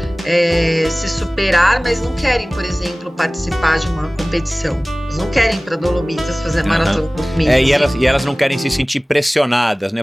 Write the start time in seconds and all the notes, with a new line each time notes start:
Already playing: F#1 G3 D4 E4 F#4 B4
0.03 kick
0.19 snare, clap, closed hi-hat
0.48 A1 G3 D4 F#4, kick, closed hi-hat
0.53 A4
0.83 G1 C4 E4, closed hi-hat
0.87 B4
1.18 kick, closed hi-hat
1.37 D4
1.51 C4, snare, clap, closed hi-hat
1.81 F3 C4 E4, open hi-hat
1.85 F1 A4
2.04 kick
2.18 kick, closed hi-hat
2.49 F3 C4 D4 E4, kick, closed hi-hat
2.54 A4
2.70 G1, kick
2.85 C4, snare, clap, closed hi-hat
3.17 F3 C4 E4, closed hi-hat
3.21 G4
3.38 F#1
3.49 G1 G3 D4 F#4, kick, closed hi-hat
3.54 B4
3.84 kick, closed hi-hat
4.03 E4
4.17 D4, snare, clap, closed hi-hat
4.51 E4, closed hi-hat
4.71 F#1, kick
4.85 D4, closed hi-hat
5.16 G3 D4 E4 F#4, closed hi-hat
5.20 B4
5.37 kick
5.52 snare, clap, closed hi-hat
5.82 A1 G3 D4 F#4, kick, closed hi-hat
5.86 A4
6.16 G1 C4 E4, closed hi-hat
6.21 B4
6.51 kick, closed hi-hat
6.71 D4
6.85 C4, snare, clap, closed hi-hat
7.15 F1 F3 C4 E4, closed hi-hat
7.19 A4
7.37 kick
7.51 kick, closed hi-hat
7.82 F3 C4 D4 E4, kick, closed hi-hat
7.87 A4
8.03 G1, kick
8.17 C4, snare, clap, closed hi-hat
8.50 F3 C4 E4, closed hi-hat
8.54 G4
8.71 F#1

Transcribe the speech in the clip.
é, se superar, mas não querem, por exemplo, participar de uma competição. Elas não querem para Dolomitas fazer uhum. maratona Dolomitas. É, e, elas, e elas não querem se sentir pressionadas, né?